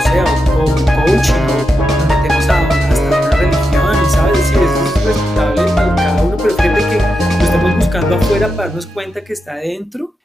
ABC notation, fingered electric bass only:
X:1
M:4/4
L:1/8
Q:1/4=147
K:Ab
V:1 name="Fingered electric bass" clef=bass
C,, C,,2 C,,2 C,, C,2 | D,, D,,2 D,,2 D,, D,2 | D,, D,,2 D,,2 D,, D,2 | A,, A,,2 F,,4 z |
A,, A,,2 F,,4 z | A,,, z6 z |]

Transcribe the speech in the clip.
sé, o coaching o nos metemos a hasta una religión y sabes decir, eso es respetable para cada uno, pero fíjate que lo estamos buscando afuera para darnos cuenta que está adentro.